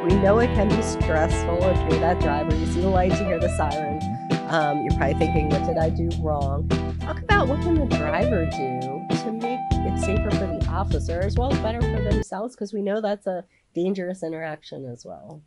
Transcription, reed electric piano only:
0.08 E3 G3 B3 E4
2.19 E3 G3 B3 E4
2.48 E3 G3 B3 E4
4.88 E3 G3 B3 E4
7.29 E3 G3 B3 E4
9.70 E3 G3 B3 E4
12.10 F#3 A3 C4 D#4

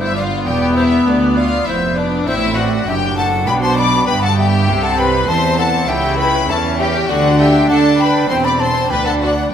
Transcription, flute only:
0.01 C5
0.16 D5
0.46 D5
0.76 C5
1.07 B4
1.37 D5
1.68 C5
1.97 B4
2.28 C5
2.57 D5
2.88 E5
3.17 F#5
3.48 G5
3.63 A5
3.78 B5
4.08 G5
4.22 F#5
4.37 E5
4.83 F#5
4.98 G5
5.28 A5
5.58 F#5
5.88 E5
6.19 G5
6.49 E5
6.80 E5
7.09 D5
7.39 E5
7.70 F#5
7.99 G5
8.30 G5
8.45 B5
8.60 A5
8.90 G5
9.06 F#5
9.21 D5

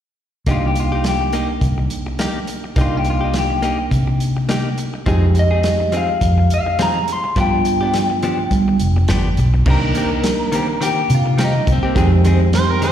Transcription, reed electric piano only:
0.47 A#3 D4 D#4
2.76 A#3 D4 D#4
5.06 G#3 D#4 G4
7.36 B3 D4 F4
9.66 A#3 D4 D#4
11.95 G#3 D#4 G4

